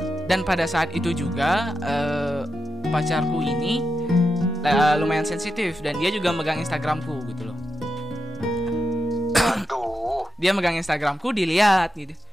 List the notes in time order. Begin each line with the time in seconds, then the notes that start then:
Already playing: F#2 F#3 A#4 D#5
0.01 D#4
0.29 B4
0.61 A#4
0.94 F#2 A#3
1.25 F#3
1.88 A#3
2.53 F4
2.84 D#3 F#4
3.16 A#3
3.47 A#4
4.09 F3 A#4
4.41 F#3
4.70 G#3 G#4
5.02 D#4
5.94 B4
6.27 C#5
6.55 B2 C#4
6.87 C#4
7.81 B4
8.11 C#4
8.40 A#2 A#4
8.72 D#4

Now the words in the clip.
dan pada saat itu juga eh, pacarku ini eh, lumayan sensitif dan dia juga megang Instagramku gitu loh. Aduh dia megang Instagramku dilihat gitu.